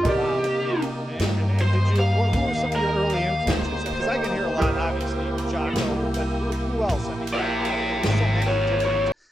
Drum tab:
RD |xxxxxxxxxxxx|xxxxxxxxxxxx|
SD |---o-----o--|---o-----o--|
BD |o-----o-----|o-----o-----|